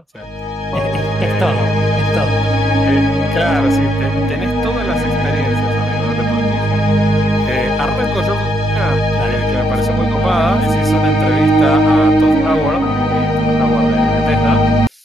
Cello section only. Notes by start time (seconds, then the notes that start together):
0.72 G#3
2.29 C#4
4.40 B3
5.99 A#3
6.51 G#3
9.67 A#3
10.73 D#4
12.30 C#4
12.83 B3
13.37 A#3